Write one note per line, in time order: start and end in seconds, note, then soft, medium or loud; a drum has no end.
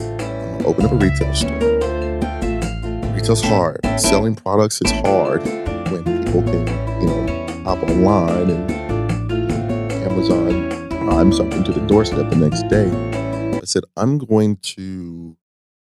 0.00 0.74 A1 medium
0.00 0.19 D3 medium
0.00 0.19 A3 medium
0.00 0.19 C4 medium
0.00 0.20 F4 medium
0.00 high conga soft
0.19 0.59 E3 medium
0.19 0.59 G3 medium
0.19 0.60 C#4 medium
0.19 0.60 E4 medium
0.19 high bongo medium
0.19 high conga soft
0.19 claves medium
0.19 maracas medium
0.40 high conga soft
0.40 maracas soft
0.60 0.79 E3 medium
0.60 0.80 G3 medium
0.60 0.80 C#4 medium
0.60 0.79 E4 medium
0.60 high bongo medium
0.60 high conga medium
0.60 maracas soft
0.80 1.37 C#2 loud
0.80 1.00 G3 soft
0.80 1.00 C#4 soft
0.80 1.00 E4 soft
0.80 1.00 F5 loud
0.80 high bongo soft
0.80 claves medium
0.80 maracas medium
1.00 1.20 E5 loud
1.00 muted steel-string acoustic guitar stroke medium
1.00 high bongo medium
1.00 high conga soft
1.00 maracas medium
1.21 1.40 G3 soft
1.21 1.41 C#4 soft
1.21 1.40 E4 medium
1.21 1.40 D5 medium
1.21 high bongo soft
1.21 high conga soft
1.21 maracas soft
1.41 2.36 D2 medium
1.41 1.81 E3 medium
1.41 1.81 G3 medium
1.41 1.81 C#4 medium
1.41 1.82 E4 medium
1.41 1.61 C#5 medium
1.41 high bongo soft
1.41 low bongo medium
1.41 high conga medium
1.41 claves medium
1.41 maracas soft
1.61 1.81 A#4 medium
1.61 high bongo soft
1.61 high conga medium
1.61 maracas medium
1.81 2.20 D3 medium
1.81 2.21 A3 medium
1.81 2.22 C4 medium
1.81 2.22 F4 medium
1.81 2.19 C5 medium
1.81 high bongo medium
1.81 maracas medium
2.01 high conga soft
2.01 claves medium
2.01 maracas soft
2.21 2.41 D3 medium
2.21 2.42 A3 medium
2.21 2.42 C4 medium
2.21 2.41 F4 medium
2.21 2.42 G5 loud
2.21 high bongo medium
2.21 high conga medium
2.21 maracas soft
2.41 2.99 A1 loud
2.41 2.62 A3 soft
2.41 2.62 C4 soft
2.41 2.62 F4 soft
2.41 2.62 E5 medium
2.41 high bongo soft
2.41 high conga loud
2.41 maracas medium
2.62 3.19 F5 medium
2.62 muted steel-string acoustic guitar stroke medium
2.62 high bongo medium
2.62 high conga soft
2.62 low conga medium
2.62 claves medium
2.62 maracas medium
2.82 3.02 A3 soft
2.82 3.03 C4 soft
2.82 3.02 F4 soft
2.82 high bongo soft
2.82 high conga soft
2.82 maracas soft
3.02 3.41 A1 medium
3.02 3.43 D3 medium
3.02 3.42 A3 medium
3.02 3.43 C4 medium
3.02 3.44 F4 medium
3.02 high bongo soft
3.02 low bongo medium
3.02 high conga soft
3.02 maracas soft
3.23 high bongo soft
3.23 high conga soft
3.23 maracas medium
3.43 3.58 A1 medium
3.43 3.57 A3 medium
3.43 3.57 C#4 medium
3.43 3.56 E4 medium
3.43 3.56 E5 medium
3.43 3.56 G5 medium
3.43 3.56 A5 loud
3.43 high bongo medium
3.43 high conga loud
3.43 claves medium
3.43 maracas loud
3.83 3.99 A1 medium
3.83 3.97 A3 medium
3.83 3.97 C#4 loud
3.83 3.97 E4 medium
3.83 3.97 E5 medium
3.83 3.97 G5 medium
3.83 3.97 A5 medium
3.83 high bongo loud
3.83 high conga loud
3.83 claves loud
3.83 maracas medium
4.04 4.19 A1 medium
4.04 4.17 A3 medium
4.04 4.17 C#4 medium
4.04 4.17 E4 medium
4.04 4.17 E5 medium
4.04 4.17 G5 medium
4.04 4.17 A5 medium
4.04 high bongo loud
4.04 high conga loud
4.04 claves medium
4.04 maracas medium
4.85 5.00 A1 medium
4.85 4.98 A3 medium
4.85 4.98 C#4 medium
4.85 4.98 E4 loud
4.85 4.98 E5 medium
4.85 4.98 G5 medium
4.85 4.98 A5 medium
4.85 high bongo medium
4.85 high conga loud
4.85 claves loud
4.85 maracas medium
5.05 5.44 D3 medium
5.05 5.45 A3 medium
5.05 5.45 C4 medium
5.05 5.44 D4 medium
5.05 5.46 F4 medium
5.05 high bongo medium
5.05 high conga soft
5.05 maracas medium
5.25 high conga soft
5.25 claves medium
5.25 maracas soft
5.45 5.65 D3 medium
5.45 5.65 A3 medium
5.45 5.66 C4 medium
5.45 5.64 F4 medium
5.45 5.65 A4 medium
5.45 high bongo medium
5.45 high conga medium
5.45 maracas medium
5.65 6.23 F2 medium
5.65 5.85 A3 soft
5.65 5.85 C4 soft
5.65 6.05 D4 medium
5.65 5.85 F4 soft
5.65 high conga soft
5.65 maracas soft
5.86 muted steel-string acoustic guitar stroke medium
5.86 high bongo medium
5.86 high conga soft
5.86 low conga medium
5.86 claves medium
5.86 maracas medium
6.06 6.25 A3 soft
6.06 6.26 C4 soft
6.06 6.25 F4 medium
6.06 6.46 F4 medium
6.06 high conga soft
6.06 low conga medium
6.06 maracas soft
6.26 7.22 A1 medium
6.26 6.66 D3 medium
6.26 6.66 A3 medium
6.26 6.67 C4 medium
6.26 6.67 F4 medium
6.26 high bongo medium
6.26 low bongo medium
6.26 high conga medium
6.26 maracas medium
6.46 6.86 C#5 medium
6.46 high conga medium
6.46 maracas soft
6.67 7.06 E3 medium
6.67 7.06 G3 medium
6.67 7.07 C#4 medium
6.67 7.07 E4 medium
6.67 high bongo medium
6.67 claves medium
6.67 maracas medium
6.87 7.26 E4 medium
6.87 high bongo soft
6.87 high conga soft
6.87 maracas soft
7.07 7.27 E3 medium
7.07 7.27 G3 medium
7.07 7.27 C#4 medium
7.07 7.26 E4 medium
7.07 high bongo medium
7.07 high conga loud
7.07 maracas medium
7.27 7.65 E2 loud
7.27 7.47 G3 soft
7.27 7.67 C#4 medium
7.27 7.47 C#4 soft
7.27 7.47 E4 soft
7.27 high conga soft
7.27 claves medium
7.27 maracas soft
7.47 muted steel-string acoustic guitar stroke medium
7.47 high bongo medium
7.47 high conga soft
7.47 maracas medium
7.68 7.87 E2 medium
7.68 7.88 G3 soft
7.68 7.88 C#4 soft
7.68 7.87 E4 medium
7.68 8.07 E4 medium
7.68 high bongo soft
7.68 high conga soft
7.68 maracas soft
7.88 8.83 D2 medium
7.88 8.28 E3 medium
7.88 8.28 G3 medium
7.88 8.28 C#4 medium
7.88 8.29 E4 medium
7.88 high bongo medium
7.88 low bongo medium
7.88 high conga medium
7.88 claves medium
7.88 maracas medium
8.08 8.28 D5 medium
8.08 high bongo soft
8.08 maracas soft
8.28 8.67 D3 medium
8.28 8.68 A3 medium
8.28 8.69 C4 medium
8.28 8.67 D4 medium
8.28 8.69 F4 medium
8.28 high bongo medium
8.28 high conga soft
8.28 maracas medium
8.49 high conga soft
8.49 claves medium
8.49 maracas soft
8.68 8.88 D3 medium
8.68 8.88 A3 medium
8.68 8.88 C4 medium
8.68 8.87 F4 medium
8.68 8.88 A4 medium
8.68 high bongo medium
8.68 high conga loud
8.68 maracas medium
8.89 9.46 A1 loud
8.89 9.08 A3 soft
8.89 9.08 C4 soft
8.89 9.28 D4 medium
8.89 9.08 F4 medium
8.89 high conga soft
8.89 maracas soft
9.09 muted steel-string acoustic guitar stroke medium
9.09 high bongo medium
9.09 high conga soft
9.09 low conga medium
9.09 claves medium
9.09 maracas medium
9.29 9.48 A3 soft
9.29 9.49 C4 soft
9.29 9.49 F4 soft
9.29 9.69 F4 medium
9.29 high conga soft
9.29 maracas soft
9.49 10.45 A1 medium
9.49 9.89 D3 medium
9.49 9.89 A3 medium
9.49 9.90 C4 medium
9.49 9.90 F4 medium
9.49 high bongo medium
9.49 low bongo medium
9.49 high conga medium
9.49 maracas medium
9.69 10.09 C#5 medium
9.69 high conga medium
9.69 maracas soft
9.89 10.28 E3 medium
9.89 10.29 G3 medium
9.89 10.30 C#4 medium
9.89 10.30 E4 medium
9.89 high bongo medium
9.89 high conga soft
9.89 claves medium
9.89 maracas medium
10.10 10.49 E4 medium
10.10 high bongo soft
10.10 high conga soft
10.10 maracas soft
10.30 10.49 E3 medium
10.30 10.50 G3 medium
10.30 10.50 C#4 medium
10.30 10.49 E4 medium
10.30 high bongo medium
10.30 high conga medium
10.30 maracas medium
10.50 10.88 E2 medium
10.50 10.70 G3 soft
10.50 10.90 C#4 medium
10.50 10.70 C#4 soft
10.50 10.70 E4 soft
10.50 high conga soft
10.50 claves medium
10.50 maracas soft
10.71 muted steel-string acoustic guitar stroke medium
10.71 high bongo medium
10.71 high conga soft
10.71 maracas medium
10.91 11.10 E2 medium
10.91 11.10 G3 soft
10.91 11.11 C#4 soft
10.91 11.30 E4 medium
10.91 11.10 E4 soft
10.91 high bongo soft
10.91 high conga soft
10.91 maracas soft
11.11 12.06 D2 medium
11.11 11.50 E3 medium
11.11 11.51 G3 medium
11.11 11.51 C#4 medium
11.11 11.52 E4 medium
11.11 high bongo medium
11.11 low bongo medium
11.11 high conga medium
11.11 claves medium
11.11 maracas medium
11.31 11.51 D5 medium
11.31 high bongo soft
11.31 high conga medium
11.31 maracas soft
11.51 11.90 D3 medium
11.51 11.91 A3 medium
11.51 11.91 C4 medium
11.51 11.90 D4 medium
11.51 11.92 F4 medium
11.51 high bongo medium
11.51 high conga soft
11.51 maracas medium
11.71 high conga soft
11.71 claves medium
11.71 maracas soft
11.91 12.11 D3 medium
11.91 12.11 A3 medium
11.91 12.12 C4 medium
11.91 12.10 F4 medium
11.91 12.11 A4 medium
11.91 high bongo medium
11.91 high conga medium
11.91 maracas medium
12.12 12.68 A1 loud
12.12 12.31 A3 soft
12.12 12.32 C4 soft
12.12 12.51 D4 medium
12.12 12.31 F4 soft
12.12 high conga soft
12.12 maracas soft
12.32 muted steel-string acoustic guitar stroke medium
12.32 high bongo medium
12.32 high conga soft
12.32 low conga medium
12.32 claves medium
12.32 maracas medium
12.52 12.72 A3 soft
12.52 12.72 C4 soft
12.52 12.71 F4 medium
12.52 12.91 F4 medium
12.52 high conga soft
12.52 low conga medium
12.52 maracas soft
12.72 13.60 A1 loud
12.72 13.12 D3 medium
12.72 13.12 A3 medium
12.72 13.12 C4 medium
12.72 13.13 F4 medium
12.72 high bongo medium
12.72 low bongo medium
12.72 high conga medium
12.72 maracas medium
12.92 13.31 C#5 medium
12.92 high conga medium
12.92 maracas soft
13.12 13.52 E3 medium
13.12 13.52 G3 medium
13.12 13.53 C#4 medium
13.12 13.53 E4 medium
13.12 high bongo medium
13.12 high conga soft
13.12 claves medium
13.12 maracas medium
13.33 13.60 E4 medium
13.33 high bongo soft
13.33 high conga soft
13.33 maracas soft
13.53 13.60 E3 medium
13.53 13.60 G3 medium
13.53 13.60 C#4 medium
13.53 13.60 E4 medium
13.53 high bongo medium
13.53 high conga medium
13.53 maracas medium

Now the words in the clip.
I'm gonna open up a retail store. Retail's hard. Selling products is hard when people can, you know, hop online and, you know, Amazon Prime something to the Mhm. doorstep the next day. I said, I'm going to